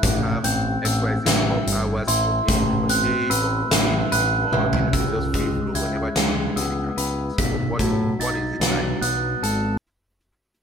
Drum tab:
HH |x-x-x-x-x-x-|x-x-x-x-x---|x-x-x-x-x-x-|x-x-x-x-x-x-|
SD |------o-----|------o-----|------o-----|------o-----|
T1 |------------|----------o-|------------|------------|
FT |------------|-----------o|------------|------------|
BD |o-----------|o-----------|o-o---------|o-o---------|